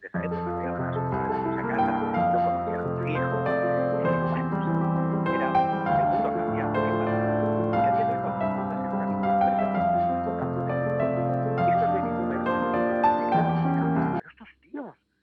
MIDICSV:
0, 0, Header, 1, 2, 480
1, 0, Start_track
1, 0, Key_signature, -1, "major"
1, 0, Tempo, 641026
1, 100, Time_signature, 3, 2, 24, 8
1, 1059, Tempo, 729927
1, 1539, Tempo, 652174
1, 2499, Tempo, 612870
1, 4419, Tempo, 589391
1, 5379, Tempo, 668896
1, 7299, Tempo, 634249
1, 7779, Tempo, 589971
1, 10179, Tempo, 622407
1, 10841, End_track
2, 0, Start_track
2, 0, Title_t, "Grand piano"
2, 0, Program_c, 0, 0
2, 107, Note_on_c, 0, 41, 38
2, 229, Control_c, 0, 64, 127
2, 234, Note_on_c, 0, 69, 34
2, 345, Note_on_c, 0, 65, 33
2, 420, Note_off_c, 0, 69, 0
2, 476, Note_on_c, 0, 60, 33
2, 533, Note_off_c, 0, 65, 0
2, 587, Note_on_c, 0, 48, 39
2, 655, Note_off_c, 0, 60, 0
2, 715, Note_on_c, 0, 69, 39
2, 769, Note_off_c, 0, 48, 0
2, 794, Note_off_c, 0, 41, 0
2, 822, Note_off_c, 0, 69, 0
2, 823, Control_c, 0, 64, 0
2, 838, Note_on_c, 0, 36, 50
2, 964, Note_on_c, 0, 69, 38
2, 971, Control_c, 0, 64, 127
2, 1085, Note_on_c, 0, 64, 41
2, 1142, Note_off_c, 0, 69, 0
2, 1205, Note_on_c, 0, 58, 40
2, 1263, Note_off_c, 0, 64, 0
2, 1302, Note_on_c, 0, 79, 62
2, 1321, Note_on_c, 0, 43, 38
2, 1391, Note_off_c, 0, 58, 0
2, 1450, Note_on_c, 0, 69, 32
2, 1504, Note_off_c, 0, 43, 0
2, 1530, Note_off_c, 0, 36, 0
2, 1537, Note_on_c, 0, 77, 66
2, 1539, Note_off_c, 0, 79, 0
2, 1552, Control_c, 0, 64, 0
2, 1553, Note_off_c, 0, 69, 0
2, 1555, Note_on_c, 0, 41, 43
2, 1672, Note_on_c, 0, 65, 33
2, 1690, Control_c, 0, 64, 127
2, 1805, Note_on_c, 0, 60, 29
2, 1861, Note_off_c, 0, 65, 0
2, 1924, Note_on_c, 0, 57, 31
2, 1988, Note_off_c, 0, 60, 0
2, 2053, Note_on_c, 0, 48, 33
2, 2108, Note_off_c, 0, 57, 0
2, 2165, Note_on_c, 0, 65, 33
2, 2232, Note_off_c, 0, 48, 0
2, 2265, Note_off_c, 0, 77, 0
2, 2280, Note_on_c, 0, 72, 56
2, 2295, Note_on_c, 0, 60, 34
2, 2346, Note_off_c, 0, 65, 0
2, 2409, Note_on_c, 0, 57, 33
2, 2469, Note_off_c, 0, 60, 0
2, 2507, Note_off_c, 0, 72, 0
2, 2508, Note_on_c, 0, 74, 64
2, 2521, Note_on_c, 0, 48, 32
2, 2586, Note_off_c, 0, 57, 0
2, 2640, Note_on_c, 0, 65, 37
2, 2704, Note_off_c, 0, 48, 0
2, 2751, Note_on_c, 0, 60, 35
2, 2823, Note_off_c, 0, 65, 0
2, 2872, Note_on_c, 0, 57, 34
2, 2938, Note_off_c, 0, 60, 0
2, 2959, Note_off_c, 0, 41, 0
2, 2961, Note_on_c, 0, 40, 43
2, 2969, Note_on_c, 0, 72, 64
2, 2985, Note_off_c, 0, 74, 0
2, 2987, Note_off_c, 0, 57, 0
2, 2996, Control_c, 0, 64, 0
2, 3102, Note_on_c, 0, 67, 33
2, 3121, Control_c, 0, 64, 127
2, 3214, Note_on_c, 0, 60, 36
2, 3292, Note_off_c, 0, 67, 0
2, 3338, Note_on_c, 0, 55, 37
2, 3407, Note_off_c, 0, 60, 0
2, 3455, Note_on_c, 0, 52, 39
2, 3528, Note_off_c, 0, 55, 0
2, 3564, Note_on_c, 0, 67, 39
2, 3645, Note_off_c, 0, 52, 0
2, 3679, Note_on_c, 0, 60, 33
2, 3758, Note_off_c, 0, 67, 0
2, 3812, Note_on_c, 0, 55, 36
2, 3876, Note_off_c, 0, 60, 0
2, 3904, Note_off_c, 0, 72, 0
2, 3916, Note_on_c, 0, 72, 67
2, 3929, Note_on_c, 0, 52, 37
2, 4005, Note_off_c, 0, 55, 0
2, 4041, Note_on_c, 0, 67, 38
2, 4126, Note_off_c, 0, 52, 0
2, 4142, Note_on_c, 0, 79, 76
2, 4156, Note_on_c, 0, 60, 39
2, 4170, Note_off_c, 0, 72, 0
2, 4245, Note_off_c, 0, 67, 0
2, 4283, Note_on_c, 0, 55, 36
2, 4361, Note_off_c, 0, 60, 0
2, 4377, Note_off_c, 0, 40, 0
2, 4389, Note_on_c, 0, 77, 69
2, 4401, Note_off_c, 0, 79, 0
2, 4409, Note_on_c, 0, 38, 43
2, 4411, Note_off_c, 0, 55, 0
2, 4434, Control_c, 0, 64, 0
2, 4535, Note_on_c, 0, 62, 34
2, 4574, Control_c, 0, 64, 127
2, 4654, Note_on_c, 0, 57, 35
2, 4725, Note_off_c, 0, 62, 0
2, 4783, Note_on_c, 0, 53, 31
2, 4842, Note_off_c, 0, 57, 0
2, 4886, Note_on_c, 0, 45, 34
2, 4966, Note_off_c, 0, 53, 0
2, 5007, Note_on_c, 0, 62, 37
2, 5079, Note_off_c, 0, 45, 0
2, 5106, Note_on_c, 0, 72, 62
2, 5114, Note_off_c, 0, 77, 0
2, 5126, Note_on_c, 0, 57, 34
2, 5202, Note_off_c, 0, 62, 0
2, 5252, Note_on_c, 0, 53, 35
2, 5326, Note_off_c, 0, 57, 0
2, 5368, Note_off_c, 0, 72, 0
2, 5368, Note_on_c, 0, 74, 52
2, 5384, Note_on_c, 0, 45, 34
2, 5447, Note_off_c, 0, 53, 0
2, 5501, Note_on_c, 0, 62, 32
2, 5566, Note_off_c, 0, 45, 0
2, 5624, Note_on_c, 0, 57, 33
2, 5687, Note_off_c, 0, 62, 0
2, 5740, Note_on_c, 0, 53, 31
2, 5811, Note_off_c, 0, 57, 0
2, 5821, Note_off_c, 0, 38, 0
2, 5847, Note_on_c, 0, 77, 72
2, 5849, Note_off_c, 0, 74, 0
2, 5858, Note_off_c, 0, 53, 0
2, 5858, Note_on_c, 0, 36, 39
2, 5869, Control_c, 0, 64, 0
2, 5976, Control_c, 0, 64, 127
2, 5979, Note_on_c, 0, 67, 32
2, 6100, Note_on_c, 0, 60, 30
2, 6174, Note_off_c, 0, 67, 0
2, 6227, Note_on_c, 0, 55, 29
2, 6295, Note_off_c, 0, 60, 0
2, 6331, Note_on_c, 0, 76, 53
2, 6339, Note_off_c, 0, 77, 0
2, 6344, Note_on_c, 0, 43, 30
2, 6419, Note_off_c, 0, 55, 0
2, 6452, Note_on_c, 0, 67, 30
2, 6536, Note_off_c, 0, 43, 0
2, 6586, Note_on_c, 0, 60, 29
2, 6648, Note_off_c, 0, 67, 0
2, 6706, Note_on_c, 0, 55, 31
2, 6774, Note_off_c, 0, 60, 0
2, 6814, Note_off_c, 0, 76, 0
2, 6817, Note_on_c, 0, 43, 28
2, 6893, Note_off_c, 0, 55, 0
2, 6924, Note_on_c, 0, 77, 60
2, 6937, Note_on_c, 0, 67, 34
2, 7011, Note_off_c, 0, 43, 0
2, 7053, Note_off_c, 0, 77, 0
2, 7053, Note_on_c, 0, 79, 60
2, 7064, Note_on_c, 0, 60, 32
2, 7133, Note_off_c, 0, 67, 0
2, 7178, Note_off_c, 0, 79, 0
2, 7178, Note_on_c, 0, 76, 55
2, 7190, Note_on_c, 0, 55, 29
2, 7255, Note_off_c, 0, 60, 0
2, 7273, Note_off_c, 0, 36, 0
2, 7293, Note_on_c, 0, 77, 61
2, 7298, Note_off_c, 0, 76, 0
2, 7304, Note_off_c, 0, 55, 0
2, 7304, Note_on_c, 0, 41, 41
2, 7314, Control_c, 0, 64, 0
2, 7444, Note_on_c, 0, 65, 32
2, 7463, Control_c, 0, 64, 127
2, 7554, Note_on_c, 0, 60, 29
2, 7625, Note_off_c, 0, 65, 0
2, 7682, Note_on_c, 0, 57, 29
2, 7739, Note_off_c, 0, 60, 0
2, 7797, Note_on_c, 0, 48, 30
2, 7866, Note_off_c, 0, 57, 0
2, 7918, Note_on_c, 0, 65, 32
2, 7988, Note_off_c, 0, 48, 0
2, 8025, Note_off_c, 0, 77, 0
2, 8027, Note_on_c, 0, 74, 53
2, 8040, Note_on_c, 0, 60, 30
2, 8110, Note_off_c, 0, 65, 0
2, 8161, Note_on_c, 0, 57, 29
2, 8231, Note_off_c, 0, 60, 0
2, 8273, Note_off_c, 0, 74, 0
2, 8274, Note_on_c, 0, 76, 54
2, 8288, Note_on_c, 0, 48, 32
2, 8351, Note_off_c, 0, 57, 0
2, 8411, Note_on_c, 0, 65, 33
2, 8473, Note_off_c, 0, 48, 0
2, 8512, Note_on_c, 0, 60, 36
2, 8593, Note_off_c, 0, 65, 0
2, 8645, Note_on_c, 0, 57, 32
2, 8703, Note_off_c, 0, 60, 0
2, 8721, Note_off_c, 0, 41, 0
2, 8746, Note_on_c, 0, 77, 74
2, 8751, Note_off_c, 0, 76, 0
2, 8758, Note_off_c, 0, 57, 0
2, 8759, Note_on_c, 0, 41, 41
2, 8763, Control_c, 0, 64, 0
2, 8883, Note_on_c, 0, 67, 34
2, 8891, Control_c, 0, 64, 127
2, 8990, Note_on_c, 0, 62, 34
2, 9073, Note_off_c, 0, 67, 0
2, 9114, Note_on_c, 0, 58, 33
2, 9187, Note_off_c, 0, 62, 0
2, 9240, Note_on_c, 0, 53, 36
2, 9308, Note_off_c, 0, 58, 0
2, 9362, Note_on_c, 0, 67, 37
2, 9429, Note_off_c, 0, 53, 0
2, 9463, Note_on_c, 0, 72, 68
2, 9471, Note_off_c, 0, 77, 0
2, 9486, Note_on_c, 0, 62, 36
2, 9546, Note_off_c, 0, 67, 0
2, 9589, Note_on_c, 0, 58, 34
2, 9665, Note_off_c, 0, 62, 0
2, 9689, Note_on_c, 0, 74, 57
2, 9700, Note_off_c, 0, 72, 0
2, 9707, Note_on_c, 0, 53, 37
2, 9774, Note_off_c, 0, 58, 0
2, 9817, Note_on_c, 0, 67, 37
2, 9892, Note_off_c, 0, 53, 0
2, 9931, Note_off_c, 0, 74, 0
2, 9933, Note_on_c, 0, 81, 76
2, 9949, Note_on_c, 0, 62, 40
2, 10009, Note_off_c, 0, 67, 0
2, 10056, Note_on_c, 0, 58, 35
2, 10137, Note_off_c, 0, 62, 0
2, 10152, Note_off_c, 0, 41, 0
2, 10164, Note_on_c, 0, 79, 70
2, 10178, Note_off_c, 0, 81, 0
2, 10180, Note_off_c, 0, 58, 0
2, 10182, Note_on_c, 0, 40, 46
2, 10196, Control_c, 0, 64, 0
2, 10296, Note_on_c, 0, 67, 36
2, 10325, Control_c, 0, 64, 127
2, 10417, Note_on_c, 0, 61, 38
2, 10488, Note_off_c, 0, 67, 0
2, 10545, Note_on_c, 0, 58, 35
2, 10610, Note_off_c, 0, 61, 0
2, 10645, Note_off_c, 0, 40, 0
2, 10657, Note_on_c, 0, 36, 45
2, 10662, Note_off_c, 0, 58, 0
2, 10674, Control_c, 0, 64, 0
2, 10787, Note_on_c, 0, 65, 38
2, 10792, Control_c, 0, 64, 127
2, 10841, Note_off_c, 0, 36, 0
2, 10841, Note_off_c, 0, 65, 0
2, 10841, Note_off_c, 0, 79, 0
2, 10841, End_track
0, 0, End_of_file